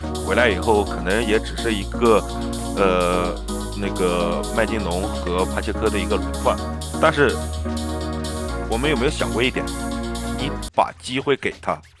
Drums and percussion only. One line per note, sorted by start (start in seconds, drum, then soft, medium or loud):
0.15 open hi-hat medium
0.15 tambourine medium
0.27 tambourine soft
0.39 tambourine soft
0.51 tambourine soft
0.62 open hi-hat medium
0.62 tambourine medium
0.75 tambourine soft
0.86 tambourine soft
1.10 open hi-hat medium
1.10 tambourine medium
1.22 tambourine soft
1.34 tambourine soft
1.46 tambourine soft
1.58 open hi-hat medium
1.58 tambourine medium
1.70 tambourine soft
1.82 tambourine soft
2.05 open hi-hat loud
2.05 tambourine medium
2.17 tambourine soft
2.29 tambourine soft
2.41 tambourine soft
2.53 open hi-hat loud
2.53 tambourine medium
2.65 tambourine soft
2.77 tambourine soft
3.00 open hi-hat loud
3.00 tambourine medium
3.13 tambourine soft
3.24 tambourine soft
3.36 tambourine soft
3.48 open hi-hat medium
3.48 tambourine medium
3.60 tambourine soft
3.72 tambourine soft
3.96 open hi-hat loud
3.96 tambourine medium
4.08 tambourine soft
4.20 tambourine soft
4.32 tambourine soft
4.43 open hi-hat loud
4.43 tambourine medium
4.55 tambourine soft
4.67 tambourine soft
4.79 tambourine soft
4.91 open hi-hat medium
4.91 tambourine medium
5.03 tambourine soft
5.15 tambourine soft
5.27 cross-stick medium
5.27 tambourine soft
5.39 open hi-hat medium
5.39 tambourine medium
5.51 tambourine soft
5.63 tambourine soft
5.86 open hi-hat medium
5.86 tambourine medium
5.98 tambourine soft
6.10 tambourine soft
6.22 tambourine soft
6.34 open hi-hat loud
6.34 tambourine medium
6.46 tambourine soft
6.58 tambourine soft
6.81 open hi-hat medium
6.81 tambourine medium
6.93 tambourine soft
7.05 tambourine soft
7.17 tambourine soft
7.29 open hi-hat medium
7.29 tambourine medium
7.41 tambourine soft
7.53 tambourine soft
7.77 open hi-hat medium
7.77 tambourine medium
7.89 tambourine soft
8.01 tambourine soft
8.13 tambourine soft
8.24 open hi-hat medium
8.24 tambourine medium
8.36 tambourine soft
8.48 tambourine soft
8.72 open hi-hat medium
8.72 tambourine medium
8.84 tambourine soft
8.96 tambourine soft
9.08 tambourine soft
9.20 open hi-hat medium
9.20 tambourine medium
9.32 tambourine soft
9.44 tambourine soft
9.67 open hi-hat loud
9.67 tambourine medium
9.79 tambourine soft
9.91 tambourine soft
10.03 tambourine soft
10.15 open hi-hat loud
10.15 tambourine medium
10.27 tambourine soft
10.39 tambourine soft
10.62 open hi-hat medium
10.62 tambourine medium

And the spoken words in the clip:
回来以后，可能也只是一个，呃，那个麦金农和帕切科的一个轮换。但是我们有没有想过一点？你把机会给他，